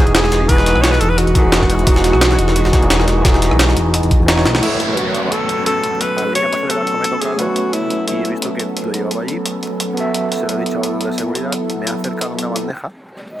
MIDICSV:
0, 0, Header, 1, 7, 480
1, 0, Start_track
1, 0, Tempo, 344828
1, 683, Time_signature, 4, 2, 24, 8
1, 17688, End_track
2, 0, Start_track
2, 0, Title_t, "Alto saxophone"
2, 0, Program_c, 0, 65
2, 0, Note_on_c, 0, 68, 104
2, 196, Note_off_c, 0, 68, 0
2, 204, Note_on_c, 0, 68, 101
2, 685, Note_on_c, 0, 71, 107
2, 706, Note_off_c, 0, 68, 0
2, 1138, Note_on_c, 0, 73, 91
2, 1159, Note_off_c, 0, 71, 0
2, 1270, Note_on_c, 0, 71, 98
2, 1291, Note_off_c, 0, 73, 0
2, 1391, Note_on_c, 0, 69, 92
2, 1412, Note_off_c, 0, 71, 0
2, 1524, Note_on_c, 0, 71, 94
2, 1545, Note_off_c, 0, 69, 0
2, 1646, Note_on_c, 0, 66, 108
2, 1667, Note_off_c, 0, 71, 0
2, 5965, Note_off_c, 0, 66, 0
2, 6447, Note_on_c, 0, 64, 77
2, 6925, Note_on_c, 0, 66, 82
2, 6946, Note_off_c, 0, 64, 0
2, 7407, Note_on_c, 0, 69, 89
2, 7428, Note_off_c, 0, 66, 0
2, 7878, Note_off_c, 0, 69, 0
2, 7886, Note_on_c, 0, 69, 89
2, 8365, Note_on_c, 0, 71, 94
2, 8386, Note_off_c, 0, 69, 0
2, 8836, Note_off_c, 0, 71, 0
2, 8844, Note_on_c, 0, 73, 104
2, 9323, Note_on_c, 0, 69, 96
2, 9344, Note_off_c, 0, 73, 0
2, 10043, Note_on_c, 0, 68, 85
2, 10064, Note_off_c, 0, 69, 0
2, 10284, Note_on_c, 0, 66, 87
2, 10305, Note_off_c, 0, 68, 0
2, 10763, Note_on_c, 0, 64, 85
2, 10784, Note_off_c, 0, 66, 0
2, 11235, Note_off_c, 0, 64, 0
2, 11244, Note_on_c, 0, 64, 76
2, 11690, Note_off_c, 0, 64, 0
2, 17688, End_track
3, 0, Start_track
3, 0, Title_t, "Tine electric piano"
3, 0, Program_c, 1, 4
3, 0, Control_c, 1, 64, 127
3, 0, Note_on_c, 1, 52, 79
3, 0, Note_on_c, 1, 63, 76
3, 0, Note_on_c, 1, 66, 77
3, 0, Note_on_c, 1, 68, 90
3, 0, Note_on_c, 1, 75, 75
3, 641, Note_off_c, 1, 52, 0
3, 641, Note_on_c, 1, 52, 78
3, 670, Note_off_c, 1, 63, 0
3, 670, Note_on_c, 1, 63, 71
3, 697, Note_off_c, 1, 66, 0
3, 697, Note_on_c, 1, 66, 74
3, 726, Note_off_c, 1, 68, 0
3, 726, Note_on_c, 1, 68, 86
3, 1835, Note_off_c, 1, 52, 0
3, 1850, Note_off_c, 1, 63, 0
3, 1862, Note_on_c, 1, 52, 84
3, 1864, Note_off_c, 1, 66, 0
3, 1877, Note_on_c, 1, 63, 76
3, 1878, Note_off_c, 1, 68, 0
3, 1890, Note_on_c, 1, 66, 78
3, 1905, Note_on_c, 1, 68, 93
3, 2003, Note_off_c, 1, 52, 0
3, 2010, Note_off_c, 1, 63, 0
3, 2017, Note_off_c, 1, 66, 0
3, 2024, Note_off_c, 1, 68, 0
3, 2561, Note_on_c, 1, 52, 84
3, 2589, Note_on_c, 1, 63, 79
3, 2618, Note_on_c, 1, 66, 78
3, 2645, Note_on_c, 1, 68, 91
3, 3756, Note_off_c, 1, 52, 0
3, 3770, Note_off_c, 1, 63, 0
3, 3781, Note_on_c, 1, 52, 84
3, 3784, Note_off_c, 1, 66, 0
3, 3795, Note_on_c, 1, 63, 77
3, 3798, Note_off_c, 1, 68, 0
3, 3810, Note_on_c, 1, 66, 80
3, 3824, Note_on_c, 1, 68, 92
3, 3922, Note_off_c, 1, 52, 0
3, 3929, Note_off_c, 1, 63, 0
3, 3937, Note_off_c, 1, 66, 0
3, 3944, Note_off_c, 1, 68, 0
3, 4480, Note_on_c, 1, 52, 83
3, 4510, Note_on_c, 1, 63, 75
3, 4537, Note_on_c, 1, 66, 73
3, 4566, Note_on_c, 1, 68, 90
3, 5675, Note_off_c, 1, 52, 0
3, 5690, Note_off_c, 1, 63, 0
3, 5704, Note_off_c, 1, 66, 0
3, 5718, Note_off_c, 1, 68, 0
3, 5941, Note_on_c, 1, 52, 83
3, 5955, Note_on_c, 1, 63, 73
3, 5970, Note_on_c, 1, 66, 75
3, 5984, Note_on_c, 1, 73, 94
3, 6400, Note_on_c, 1, 57, 63
3, 6406, Note_off_c, 1, 52, 0
3, 6412, Note_off_c, 1, 66, 0
3, 6413, Note_off_c, 1, 63, 0
3, 6427, Note_off_c, 1, 73, 0
3, 6429, Note_on_c, 1, 66, 61
3, 6457, Note_on_c, 1, 71, 63
3, 6459, Control_c, 1, 64, 0
3, 6471, Note_off_c, 1, 75, 0
3, 6486, Note_on_c, 1, 73, 76
3, 6707, Control_c, 1, 64, 127
3, 10225, Note_off_c, 1, 57, 0
3, 10242, Note_on_c, 1, 57, 67
3, 10249, Note_off_c, 1, 66, 0
3, 10264, Note_off_c, 1, 71, 0
3, 10270, Note_on_c, 1, 66, 61
3, 10278, Note_off_c, 1, 73, 0
3, 10298, Note_on_c, 1, 71, 61
3, 10327, Note_on_c, 1, 73, 72
3, 13836, Note_off_c, 1, 57, 0
3, 13841, Note_on_c, 1, 59, 69
3, 13850, Note_off_c, 1, 66, 0
3, 13864, Note_off_c, 1, 71, 0
3, 13869, Note_on_c, 1, 66, 59
3, 13879, Note_off_c, 1, 73, 0
3, 13898, Note_on_c, 1, 69, 63
3, 13904, Control_c, 1, 64, 0
3, 13926, Note_on_c, 1, 76, 75
3, 14149, Control_c, 1, 64, 127
3, 17663, Note_off_c, 1, 59, 0
3, 17688, Note_off_c, 1, 66, 0
3, 17688, Note_off_c, 1, 69, 0
3, 17688, Note_off_c, 1, 76, 0
3, 17688, End_track
4, 0, Start_track
4, 0, Title_t, "Analog synth pad"
4, 0, Program_c, 2, 89
4, 0, Note_on_c, 2, 52, 78
4, 0, Note_on_c, 2, 56, 73
4, 0, Note_on_c, 2, 66, 90
4, 0, Note_on_c, 2, 75, 71
4, 6388, Note_off_c, 2, 52, 0
4, 6388, Note_off_c, 2, 56, 0
4, 6388, Note_off_c, 2, 66, 0
4, 6388, Note_off_c, 2, 75, 0
4, 6444, Note_on_c, 2, 59, 67
4, 6444, Note_on_c, 2, 61, 67
4, 6445, Note_on_c, 2, 54, 74
4, 6445, Note_on_c, 2, 69, 82
4, 13828, Note_off_c, 2, 61, 0
4, 13882, Note_on_c, 2, 64, 70
4, 17688, Note_off_c, 2, 54, 0
4, 17688, Note_off_c, 2, 59, 0
4, 17688, Note_off_c, 2, 64, 0
4, 17688, Note_off_c, 2, 69, 0
4, 17688, End_track
5, 0, Start_track
5, 0, Title_t, "Analog synth bass"
5, 0, Program_c, 3, 38
5, 92, Note_on_c, 3, 28, 95
5, 426, Note_off_c, 3, 28, 0
5, 443, Note_on_c, 3, 28, 74
5, 661, Note_off_c, 3, 28, 0
5, 684, Note_on_c, 3, 28, 98
5, 1032, Note_off_c, 3, 28, 0
5, 1051, Note_on_c, 3, 35, 97
5, 1385, Note_off_c, 3, 35, 0
5, 1403, Note_on_c, 3, 28, 87
5, 1752, Note_off_c, 3, 28, 0
5, 1772, Note_on_c, 3, 28, 93
5, 1872, Note_off_c, 3, 28, 0
5, 2013, Note_on_c, 3, 28, 103
5, 2346, Note_off_c, 3, 28, 0
5, 2363, Note_on_c, 3, 28, 76
5, 2581, Note_off_c, 3, 28, 0
5, 2603, Note_on_c, 3, 28, 99
5, 2952, Note_off_c, 3, 28, 0
5, 2972, Note_on_c, 3, 35, 94
5, 3306, Note_off_c, 3, 35, 0
5, 3324, Note_on_c, 3, 28, 87
5, 3672, Note_off_c, 3, 28, 0
5, 3691, Note_on_c, 3, 28, 97
5, 3792, Note_off_c, 3, 28, 0
5, 3932, Note_on_c, 3, 28, 100
5, 4265, Note_off_c, 3, 28, 0
5, 4283, Note_on_c, 3, 28, 79
5, 4501, Note_off_c, 3, 28, 0
5, 4523, Note_on_c, 3, 28, 96
5, 4872, Note_off_c, 3, 28, 0
5, 4892, Note_on_c, 3, 35, 95
5, 5226, Note_off_c, 3, 35, 0
5, 5243, Note_on_c, 3, 28, 88
5, 5592, Note_off_c, 3, 28, 0
5, 5612, Note_on_c, 3, 28, 95
5, 5712, Note_off_c, 3, 28, 0
5, 5853, Note_on_c, 3, 28, 106
5, 6204, Note_on_c, 3, 35, 76
5, 6224, Note_off_c, 3, 28, 0
5, 6421, Note_off_c, 3, 35, 0
5, 17688, End_track
6, 0, Start_track
6, 0, Title_t, "Downlifter"
6, 0, Program_c, 4, 103
6, 6443, Note_on_c, 4, 60, 64
6, 10283, Note_off_c, 4, 60, 0
6, 17688, End_track
7, 0, Start_track
7, 0, Title_t, "Drums"
7, 93, Note_on_c, 9, 42, 43
7, 204, Note_off_c, 9, 42, 0
7, 204, Note_on_c, 9, 38, 117
7, 204, Note_on_c, 9, 42, 90
7, 333, Note_off_c, 9, 38, 0
7, 333, Note_on_c, 9, 38, 35
7, 334, Note_on_c, 9, 37, 42
7, 344, Note_off_c, 9, 42, 0
7, 444, Note_off_c, 9, 38, 0
7, 444, Note_on_c, 9, 38, 52
7, 444, Note_on_c, 9, 42, 68
7, 445, Note_off_c, 9, 42, 0
7, 445, Note_on_c, 9, 42, 58
7, 473, Note_off_c, 9, 37, 0
7, 583, Note_off_c, 9, 38, 0
7, 584, Note_off_c, 9, 42, 0
7, 683, Note_on_c, 9, 42, 94
7, 684, Note_on_c, 9, 36, 107
7, 684, Note_on_c, 9, 46, 78
7, 813, Note_on_c, 9, 38, 47
7, 822, Note_off_c, 9, 42, 0
7, 823, Note_off_c, 9, 36, 0
7, 823, Note_off_c, 9, 46, 0
7, 923, Note_off_c, 9, 38, 0
7, 923, Note_on_c, 9, 38, 41
7, 923, Note_on_c, 9, 42, 65
7, 1052, Note_on_c, 9, 37, 42
7, 1063, Note_off_c, 9, 38, 0
7, 1063, Note_off_c, 9, 42, 0
7, 1163, Note_on_c, 9, 38, 105
7, 1163, Note_on_c, 9, 42, 89
7, 1164, Note_off_c, 9, 38, 0
7, 1164, Note_off_c, 9, 42, 0
7, 1164, Note_on_c, 9, 38, 109
7, 1164, Note_on_c, 9, 42, 82
7, 1191, Note_off_c, 9, 37, 0
7, 1292, Note_off_c, 9, 38, 0
7, 1292, Note_on_c, 9, 38, 41
7, 1303, Note_off_c, 9, 42, 0
7, 1402, Note_on_c, 9, 42, 65
7, 1403, Note_off_c, 9, 42, 0
7, 1403, Note_on_c, 9, 42, 61
7, 1432, Note_off_c, 9, 38, 0
7, 1542, Note_off_c, 9, 42, 0
7, 1642, Note_on_c, 9, 37, 30
7, 1642, Note_on_c, 9, 42, 84
7, 1643, Note_off_c, 9, 42, 0
7, 1643, Note_on_c, 9, 42, 83
7, 1772, Note_off_c, 9, 42, 0
7, 1772, Note_on_c, 9, 42, 41
7, 1781, Note_off_c, 9, 37, 0
7, 1881, Note_off_c, 9, 42, 0
7, 1881, Note_on_c, 9, 42, 63
7, 1883, Note_off_c, 9, 42, 0
7, 1883, Note_on_c, 9, 36, 99
7, 1883, Note_on_c, 9, 42, 67
7, 2022, Note_off_c, 9, 42, 0
7, 2023, Note_off_c, 9, 36, 0
7, 2120, Note_on_c, 9, 38, 110
7, 2120, Note_on_c, 9, 42, 91
7, 2123, Note_off_c, 9, 38, 0
7, 2123, Note_off_c, 9, 42, 0
7, 2123, Note_on_c, 9, 38, 110
7, 2123, Note_on_c, 9, 42, 84
7, 2250, Note_off_c, 9, 38, 0
7, 2250, Note_on_c, 9, 38, 34
7, 2253, Note_on_c, 9, 36, 56
7, 2263, Note_off_c, 9, 42, 0
7, 2361, Note_on_c, 9, 42, 65
7, 2363, Note_off_c, 9, 42, 0
7, 2363, Note_on_c, 9, 42, 65
7, 2389, Note_off_c, 9, 38, 0
7, 2392, Note_off_c, 9, 36, 0
7, 2492, Note_off_c, 9, 42, 0
7, 2492, Note_on_c, 9, 42, 44
7, 2600, Note_off_c, 9, 42, 0
7, 2600, Note_on_c, 9, 42, 94
7, 2603, Note_off_c, 9, 42, 0
7, 2603, Note_on_c, 9, 36, 107
7, 2603, Note_on_c, 9, 42, 85
7, 2732, Note_on_c, 9, 38, 58
7, 2742, Note_off_c, 9, 42, 0
7, 2743, Note_off_c, 9, 36, 0
7, 2841, Note_on_c, 9, 42, 67
7, 2843, Note_off_c, 9, 38, 0
7, 2843, Note_off_c, 9, 42, 0
7, 2843, Note_on_c, 9, 38, 48
7, 2843, Note_on_c, 9, 42, 64
7, 2970, Note_on_c, 9, 37, 42
7, 2982, Note_off_c, 9, 38, 0
7, 2982, Note_off_c, 9, 42, 0
7, 3081, Note_on_c, 9, 38, 108
7, 3081, Note_on_c, 9, 42, 97
7, 3083, Note_off_c, 9, 38, 0
7, 3083, Note_off_c, 9, 42, 0
7, 3083, Note_on_c, 9, 38, 109
7, 3083, Note_on_c, 9, 42, 85
7, 3109, Note_off_c, 9, 37, 0
7, 3211, Note_off_c, 9, 38, 0
7, 3211, Note_on_c, 9, 38, 56
7, 3222, Note_off_c, 9, 42, 0
7, 3321, Note_on_c, 9, 42, 62
7, 3323, Note_off_c, 9, 42, 0
7, 3323, Note_on_c, 9, 42, 67
7, 3351, Note_off_c, 9, 38, 0
7, 3451, Note_on_c, 9, 38, 47
7, 3462, Note_off_c, 9, 42, 0
7, 3561, Note_on_c, 9, 42, 90
7, 3563, Note_off_c, 9, 42, 0
7, 3563, Note_on_c, 9, 42, 83
7, 3591, Note_off_c, 9, 38, 0
7, 3692, Note_on_c, 9, 38, 48
7, 3702, Note_off_c, 9, 42, 0
7, 3802, Note_off_c, 9, 38, 0
7, 3802, Note_on_c, 9, 38, 47
7, 3802, Note_on_c, 9, 42, 67
7, 3803, Note_on_c, 9, 36, 92
7, 3931, Note_off_c, 9, 42, 0
7, 3931, Note_on_c, 9, 42, 44
7, 3941, Note_off_c, 9, 38, 0
7, 3942, Note_off_c, 9, 36, 0
7, 4041, Note_off_c, 9, 42, 0
7, 4041, Note_on_c, 9, 38, 113
7, 4041, Note_on_c, 9, 42, 95
7, 4042, Note_off_c, 9, 38, 0
7, 4042, Note_off_c, 9, 42, 0
7, 4042, Note_on_c, 9, 38, 109
7, 4042, Note_on_c, 9, 42, 83
7, 4171, Note_on_c, 9, 37, 45
7, 4172, Note_off_c, 9, 38, 0
7, 4172, Note_on_c, 9, 38, 36
7, 4182, Note_off_c, 9, 42, 0
7, 4282, Note_on_c, 9, 42, 68
7, 4284, Note_off_c, 9, 38, 0
7, 4284, Note_off_c, 9, 42, 0
7, 4284, Note_on_c, 9, 38, 43
7, 4284, Note_on_c, 9, 42, 61
7, 4310, Note_off_c, 9, 37, 0
7, 4423, Note_off_c, 9, 38, 0
7, 4423, Note_off_c, 9, 42, 0
7, 4522, Note_on_c, 9, 42, 94
7, 4523, Note_off_c, 9, 42, 0
7, 4523, Note_on_c, 9, 36, 114
7, 4523, Note_on_c, 9, 38, 101
7, 4523, Note_on_c, 9, 42, 78
7, 4653, Note_off_c, 9, 38, 0
7, 4653, Note_on_c, 9, 38, 47
7, 4662, Note_off_c, 9, 36, 0
7, 4662, Note_off_c, 9, 42, 0
7, 4762, Note_on_c, 9, 42, 69
7, 4763, Note_off_c, 9, 38, 0
7, 4763, Note_off_c, 9, 42, 0
7, 4763, Note_on_c, 9, 38, 44
7, 4763, Note_on_c, 9, 42, 69
7, 4891, Note_on_c, 9, 37, 46
7, 4902, Note_off_c, 9, 38, 0
7, 4902, Note_off_c, 9, 42, 0
7, 5002, Note_on_c, 9, 38, 116
7, 5002, Note_on_c, 9, 42, 93
7, 5003, Note_off_c, 9, 38, 0
7, 5003, Note_off_c, 9, 42, 0
7, 5003, Note_on_c, 9, 38, 106
7, 5003, Note_on_c, 9, 42, 82
7, 5031, Note_off_c, 9, 37, 0
7, 5133, Note_off_c, 9, 38, 0
7, 5133, Note_on_c, 9, 38, 40
7, 5142, Note_off_c, 9, 42, 0
7, 5242, Note_on_c, 9, 42, 68
7, 5243, Note_off_c, 9, 42, 0
7, 5243, Note_on_c, 9, 42, 68
7, 5272, Note_off_c, 9, 38, 0
7, 5382, Note_off_c, 9, 42, 0
7, 5482, Note_on_c, 9, 37, 36
7, 5482, Note_on_c, 9, 42, 96
7, 5612, Note_off_c, 9, 42, 0
7, 5612, Note_on_c, 9, 42, 44
7, 5621, Note_off_c, 9, 37, 0
7, 5722, Note_off_c, 9, 42, 0
7, 5722, Note_on_c, 9, 42, 65
7, 5723, Note_on_c, 9, 36, 99
7, 5862, Note_off_c, 9, 42, 0
7, 5863, Note_off_c, 9, 36, 0
7, 5962, Note_on_c, 9, 38, 109
7, 5962, Note_on_c, 9, 42, 83
7, 6091, Note_off_c, 9, 38, 0
7, 6091, Note_on_c, 9, 38, 51
7, 6102, Note_off_c, 9, 42, 0
7, 6201, Note_off_c, 9, 38, 0
7, 6201, Note_on_c, 9, 38, 77
7, 6201, Note_on_c, 9, 42, 72
7, 6203, Note_off_c, 9, 42, 0
7, 6203, Note_on_c, 9, 42, 67
7, 6330, Note_off_c, 9, 38, 0
7, 6330, Note_on_c, 9, 38, 76
7, 6332, Note_off_c, 9, 42, 0
7, 6332, Note_on_c, 9, 42, 42
7, 6441, Note_off_c, 9, 42, 0
7, 6441, Note_on_c, 9, 42, 81
7, 6441, Note_on_c, 9, 49, 77
7, 6469, Note_off_c, 9, 38, 0
7, 6581, Note_off_c, 9, 42, 0
7, 6581, Note_off_c, 9, 49, 0
7, 6681, Note_on_c, 9, 42, 61
7, 6820, Note_off_c, 9, 42, 0
7, 6922, Note_on_c, 9, 42, 82
7, 7061, Note_off_c, 9, 42, 0
7, 7162, Note_on_c, 9, 42, 55
7, 7302, Note_off_c, 9, 42, 0
7, 7403, Note_on_c, 9, 42, 85
7, 7542, Note_off_c, 9, 42, 0
7, 7644, Note_on_c, 9, 42, 58
7, 7783, Note_off_c, 9, 42, 0
7, 7883, Note_on_c, 9, 42, 85
7, 8022, Note_off_c, 9, 42, 0
7, 8123, Note_on_c, 9, 42, 61
7, 8262, Note_off_c, 9, 42, 0
7, 8362, Note_on_c, 9, 42, 81
7, 8501, Note_off_c, 9, 42, 0
7, 8603, Note_on_c, 9, 42, 60
7, 8742, Note_off_c, 9, 42, 0
7, 8843, Note_on_c, 9, 42, 82
7, 8982, Note_off_c, 9, 42, 0
7, 9083, Note_on_c, 9, 42, 55
7, 9223, Note_off_c, 9, 42, 0
7, 9324, Note_on_c, 9, 42, 78
7, 9463, Note_off_c, 9, 42, 0
7, 9563, Note_on_c, 9, 42, 58
7, 9703, Note_off_c, 9, 42, 0
7, 9803, Note_on_c, 9, 42, 86
7, 9943, Note_off_c, 9, 42, 0
7, 10044, Note_on_c, 9, 42, 62
7, 10183, Note_off_c, 9, 42, 0
7, 10283, Note_on_c, 9, 42, 83
7, 10422, Note_off_c, 9, 42, 0
7, 10523, Note_on_c, 9, 42, 55
7, 10662, Note_off_c, 9, 42, 0
7, 10763, Note_on_c, 9, 42, 76
7, 10902, Note_off_c, 9, 42, 0
7, 11002, Note_on_c, 9, 42, 52
7, 11142, Note_off_c, 9, 42, 0
7, 11242, Note_on_c, 9, 42, 72
7, 11381, Note_off_c, 9, 42, 0
7, 11482, Note_on_c, 9, 42, 56
7, 11622, Note_off_c, 9, 42, 0
7, 11722, Note_on_c, 9, 42, 83
7, 11862, Note_off_c, 9, 42, 0
7, 11964, Note_on_c, 9, 42, 57
7, 12103, Note_off_c, 9, 42, 0
7, 12202, Note_on_c, 9, 42, 77
7, 12341, Note_off_c, 9, 42, 0
7, 12443, Note_on_c, 9, 42, 59
7, 12582, Note_off_c, 9, 42, 0
7, 12682, Note_on_c, 9, 42, 76
7, 12821, Note_off_c, 9, 42, 0
7, 12922, Note_on_c, 9, 42, 51
7, 13061, Note_off_c, 9, 42, 0
7, 13162, Note_on_c, 9, 42, 76
7, 13301, Note_off_c, 9, 42, 0
7, 13401, Note_on_c, 9, 42, 54
7, 13541, Note_off_c, 9, 42, 0
7, 13642, Note_on_c, 9, 42, 81
7, 13781, Note_off_c, 9, 42, 0
7, 13882, Note_on_c, 9, 42, 57
7, 14021, Note_off_c, 9, 42, 0
7, 14121, Note_on_c, 9, 42, 78
7, 14260, Note_off_c, 9, 42, 0
7, 14362, Note_on_c, 9, 42, 59
7, 14501, Note_off_c, 9, 42, 0
7, 14601, Note_on_c, 9, 42, 78
7, 14740, Note_off_c, 9, 42, 0
7, 14841, Note_on_c, 9, 42, 53
7, 14980, Note_off_c, 9, 42, 0
7, 15081, Note_on_c, 9, 42, 78
7, 15221, Note_off_c, 9, 42, 0
7, 15321, Note_on_c, 9, 42, 53
7, 15460, Note_off_c, 9, 42, 0
7, 15561, Note_on_c, 9, 42, 81
7, 15701, Note_off_c, 9, 42, 0
7, 15802, Note_on_c, 9, 42, 56
7, 15941, Note_off_c, 9, 42, 0
7, 16042, Note_on_c, 9, 42, 82
7, 16181, Note_off_c, 9, 42, 0
7, 16281, Note_on_c, 9, 42, 57
7, 16420, Note_off_c, 9, 42, 0
7, 16521, Note_on_c, 9, 42, 85
7, 16660, Note_off_c, 9, 42, 0
7, 16761, Note_on_c, 9, 42, 58
7, 16900, Note_off_c, 9, 42, 0
7, 17000, Note_on_c, 9, 42, 76
7, 17140, Note_off_c, 9, 42, 0
7, 17241, Note_on_c, 9, 42, 57
7, 17380, Note_off_c, 9, 42, 0
7, 17481, Note_on_c, 9, 42, 82
7, 17620, Note_off_c, 9, 42, 0
7, 17688, End_track
0, 0, End_of_file